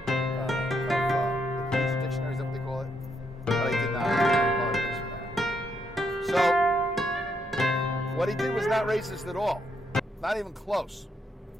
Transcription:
0.00 0.34 A#4 medium
0.00 0.14 C#5 medium
0.07 1.71 C3 soft
0.07 1.73 C5 medium
0.49 2.33 A#4 medium
0.71 1.09 G4 soft
0.90 3.09 F4 medium
1.09 3.13 G4 medium
1.72 4.31 C3 soft
1.72 3.45 C5 soft
3.47 5.96 A#2 soft
3.47 4.24 A#4 medium
3.72 4.29 C5 medium
4.00 4.26 F3 soft
4.05 4.23 G3 soft
4.05 6.87 A#3 soft
4.11 4.39 C4 soft
4.11 4.35 C#4 soft
4.17 6.36 F4 soft
4.17 5.97 G4 soft
4.25 5.37 A#4 soft
4.29 4.74 C5 soft
4.29 4.80 C#5 medium
4.74 6.46 C5 medium
5.37 7.21 A#4 medium
5.97 6.28 G4 medium
6.28 8.32 G4 soft
6.37 8.55 F4 medium
6.97 7.53 C#5 medium
7.53 7.66 C#5 medium
7.58 9.94 C3 soft
7.58 9.31 C5 medium
8.39 8.75 G4 medium
8.75 10.00 A#4 medium
9.95 10.00 C3 medium
9.95 10.00 C5 medium

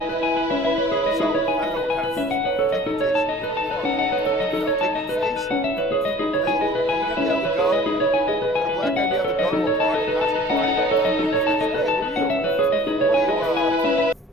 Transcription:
0.00 2.13 E4 medium
0.00 2.13 B4 medium
0.00 0.13 D#5 medium
0.08 0.27 B4 medium
0.23 0.41 G#5 medium
0.37 0.55 B4 medium
0.50 0.68 C#4 medium
0.50 0.63 E5 medium
0.65 0.82 E5 medium
0.78 0.96 B4 medium
0.78 0.90 C#5 medium
0.92 1.10 G#4 medium
0.92 1.10 C#5 medium
1.06 1.24 D#5 medium
1.20 1.38 D#4 medium
1.20 1.38 G#4 medium
1.34 1.52 C#5 medium
1.48 1.66 G#5 medium
1.63 1.80 D#5 medium
1.75 1.93 B4 medium
1.75 1.94 B4 medium
1.90 2.08 G#5 medium
2.03 2.21 B4 medium
2.16 2.35 C#4 medium
2.16 2.31 E5 medium
2.31 5.46 D#4 medium
2.31 5.46 A4 medium
2.31 2.49 F#5 medium
2.45 2.63 B4 medium
2.45 2.57 C#5 medium
2.59 2.77 A4 medium
2.59 2.77 C#5 medium
2.72 2.91 D#5 medium
2.86 3.05 D#4 medium
2.86 3.05 A4 medium
3.00 3.18 C#5 medium
3.00 3.19 C#5 medium
3.15 3.33 A5 medium
3.29 3.46 D#5 medium
3.42 3.60 B4 medium
3.42 3.61 B4 medium
3.57 3.74 A5 medium
3.71 3.88 B4 medium
3.83 4.02 C#4 medium
3.83 3.97 F#5 medium
3.99 4.16 F#5 medium
4.11 4.26 B4 medium
4.11 4.23 C#5 medium
4.25 4.44 A4 medium
4.25 4.43 C#5 medium
4.40 4.58 D#5 medium
4.53 4.71 D#4 medium
4.53 4.71 A4 medium
4.67 4.85 C#5 medium
4.81 4.99 A5 medium
4.95 5.13 D#5 medium
5.09 5.27 B4 medium
5.23 5.41 A5 medium
5.36 5.54 B4 medium
5.50 5.68 C#4 medium
5.50 5.64 F#5 medium
5.64 8.80 E4 medium
5.64 8.80 B4 medium
5.64 5.82 E5 medium
5.78 5.96 B4 medium
5.78 5.90 C#5 medium
5.92 6.10 G#4 medium
5.92 6.10 C#5 medium
6.05 6.24 D#5 medium
6.19 6.38 D#4 medium
6.19 6.38 G#4 medium
6.33 6.52 C#5 medium
6.47 6.66 G#5 medium
6.61 6.79 G#4 medium
6.61 6.79 D#5 medium
6.75 6.93 B4 medium
6.89 7.07 G#5 medium
7.02 7.21 B4 medium
7.17 7.35 C#4 medium
7.17 7.29 E5 medium
7.30 7.49 E5 medium
7.45 7.63 B4 medium
7.45 7.57 C#5 medium
7.58 7.77 G#4 medium
7.58 7.77 C#5 medium
7.72 7.91 D#5 medium
7.86 8.05 D#4 medium
7.86 8.04 G#4 medium
8.00 8.18 C#5 medium
8.14 8.32 G#5 medium
8.28 8.46 G#4 medium
8.28 8.46 D#5 medium
8.42 8.60 B4 medium
8.55 8.74 G#5 medium
8.69 8.88 B4 medium
8.83 9.02 C#4 medium
8.83 8.96 E5 medium
8.96 12.13 D#4 medium
8.96 12.13 A4 medium
8.96 9.15 F#5 medium
9.11 9.29 B4 medium
9.11 9.24 C#5 medium
9.24 9.43 A4 medium
9.24 9.43 C#5 medium
9.39 9.57 D#5 medium
9.53 9.71 D#4 medium
9.53 9.71 A4 medium
9.67 9.85 C#5 medium
9.80 9.99 A5 medium
9.94 10.13 A4 medium
9.94 10.13 D#5 medium
10.08 10.26 B4 medium
10.08 10.27 B4 medium
10.21 10.40 A5 medium
10.35 10.54 B4 medium
10.50 10.68 C#4 medium
10.50 10.62 F#5 medium
10.63 10.82 F#5 medium
10.77 10.91 B4 medium
10.77 10.90 C#5 medium
10.91 11.10 A4 medium
10.91 11.10 C#5 medium
11.05 11.24 D#5 medium
11.19 11.38 D#4 medium
11.19 11.38 A4 medium
11.33 11.51 C#5 medium
11.33 11.52 C#5 medium
11.47 11.65 A5 medium
11.61 11.79 A4 medium
11.61 11.79 D#5 medium
11.74 11.93 B4 medium
11.88 12.07 A5 medium
12.02 12.21 B4 medium
12.16 12.35 C#4 medium
12.16 12.30 F#5 medium
12.30 14.13 E4 medium
12.30 14.13 B4 medium
12.30 12.49 E5 loud
12.44 12.63 B4 medium
12.44 12.57 C#5 medium
12.58 12.77 G#4 medium
12.58 12.77 C#5 medium
12.72 12.91 D#5 medium
12.86 13.05 D#4 medium
12.86 13.05 G#4 medium
13.00 13.18 C#5 medium
13.00 13.19 C#5 medium
13.14 13.32 G#5 medium
13.28 13.46 G#4 medium
13.28 13.46 D#5 medium
13.42 13.60 B4 medium
13.57 13.74 G#5 medium
13.71 13.88 B4 medium
13.84 14.02 C#4 medium
13.84 13.97 E5 medium
13.98 14.13 E5 medium

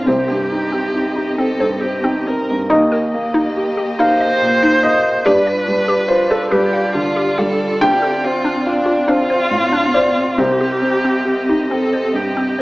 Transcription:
0.00 2.69 C4 medium
0.06 2.66 C2 soft
0.06 0.20 C4 medium
0.06 2.69 G4 soft
0.06 1.29 G4 medium
0.06 2.22 C5 medium
0.06 2.69 D#5 soft
0.28 0.64 G2 soft
0.28 0.41 G4 medium
0.52 0.86 D#4 soft
0.72 0.85 C4 medium
0.72 1.08 G4 soft
0.95 1.30 D#4 soft
1.15 1.29 D#4 medium
1.15 1.51 G4 soft
1.38 1.51 C4 medium
1.38 1.73 C4 soft
1.38 1.82 A4 medium
1.60 1.95 G2 soft
1.60 1.73 C5 medium
1.81 2.18 C4 soft
1.81 2.28 G4 soft
2.04 2.17 C4 medium
2.04 2.39 D#4 soft
2.26 2.61 C4 soft
2.26 2.70 A#4 soft
2.26 2.40 C5 medium
2.51 2.71 G2 soft
2.70 5.23 D#2 medium
2.70 5.22 A#3 medium
2.70 2.83 D#4 medium
2.70 5.22 G4 medium
2.70 3.95 D#5 medium
2.70 5.22 D#5 medium
2.92 3.04 A#4 medium
3.14 3.82 A#3 soft
3.34 3.47 D#4 medium
3.57 4.25 G4 medium
3.77 3.90 G4 medium
3.98 4.67 A#3 soft
3.98 4.12 D#4 medium
3.98 5.27 C5 medium
3.98 4.80 F5 medium
4.20 4.33 D#5 medium
4.41 5.09 A#2 soft
4.63 4.75 D#4 medium
4.83 5.26 A#3 soft
4.83 5.22 D#5 medium
4.83 4.96 D#5 medium
5.25 7.78 G2 medium
5.25 7.82 D4 medium
5.25 10.38 F4 medium
5.25 5.38 G4 medium
5.25 6.50 B4 medium
5.25 6.06 D5 medium
5.25 10.39 D5 medium
5.47 5.59 D5 medium
5.68 6.35 G3 soft
5.88 6.01 G4 medium
6.08 6.77 F4 medium
6.08 6.28 C5 medium
6.30 6.50 A4 medium
6.30 6.43 B4 medium
6.50 7.21 G3 soft
6.50 6.94 G4 medium
6.50 6.64 G4 medium
6.50 7.77 B4 medium
6.73 6.86 F5 medium
6.93 7.64 D3 soft
6.93 7.39 F4 medium
7.16 7.29 G4 medium
7.38 7.82 G3 soft
7.38 7.83 A4 medium
7.38 7.51 F5 medium
7.81 10.35 D2 medium
7.81 12.61 C4 medium
7.81 7.94 D4 medium
7.81 8.26 G4 medium
7.81 9.04 G5 loud
8.02 8.15 A4 medium
8.24 8.91 C4 medium
8.24 8.69 F4 medium
8.44 8.57 D4 medium
8.66 9.11 D4 medium
8.66 9.34 F4 medium
8.86 8.99 F4 medium
9.08 9.77 C4 medium
9.08 9.21 D4 medium
9.08 10.40 F4 medium
9.08 9.91 F5 medium
9.30 9.43 C5 medium
9.51 10.21 A2 soft
9.72 9.86 D4 medium
9.94 10.38 C4 soft
9.94 10.08 C5 medium
9.94 10.35 D5 medium
10.38 12.61 C2 medium
10.38 10.52 C4 medium
10.38 11.63 G4 medium
10.38 12.61 G4 medium
10.38 12.55 C5 medium
10.38 12.61 D#5 medium
10.61 10.74 G4 medium
10.82 11.53 C4 soft
11.04 11.18 C4 medium
11.25 11.97 G4 soft
11.49 11.63 D#4 medium
11.70 12.41 C4 soft
11.70 11.84 C4 medium
11.70 12.16 A4 medium
11.93 12.06 C5 medium
12.13 12.61 G2 soft
12.13 12.61 G4 soft
12.37 12.50 C4 medium

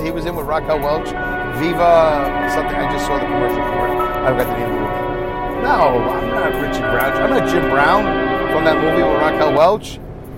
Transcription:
0.00 0.28 B1 soft
0.00 0.48 B1 medium
0.00 0.27 B2 soft
0.00 0.52 A4 soft
0.00 0.20 C#5 soft
0.00 0.48 A5 soft
0.00 0.48 B5 soft
0.00 0.52 C#6 soft
0.00 0.48 A6 soft
0.51 5.53 B1 medium
0.51 5.53 B1 soft
0.51 5.53 B2 soft
0.51 5.53 F#3 soft
0.51 5.53 D4 soft
0.51 5.53 F#4 soft
0.51 5.53 F#5 soft
0.51 5.53 B5 soft
0.51 5.22 D6 soft
0.51 3.58 D#6 soft
0.51 taiko soft
1.17 3.02 F#6 soft
2.42 4.28 A6 soft
3.58 4.59 E6 soft
3.99 5.84 E6 soft
5.57 9.57 B1 soft
5.57 9.57 B1 medium
5.57 9.57 B2 soft
5.57 9.57 G3 soft
5.57 9.57 C#4 soft
5.57 9.57 E4 soft
5.57 9.57 G4 soft
5.57 9.57 C#5 soft
5.57 9.57 E5 soft
5.57 9.57 G6 soft
5.57 taiko soft
6.21 9.57 G#6 soft
6.51 taiko soft
6.83 8.66 E5 soft
6.83 8.66 F#6 soft
8.08 taiko medium
8.54 taiko medium
9.01 taiko medium

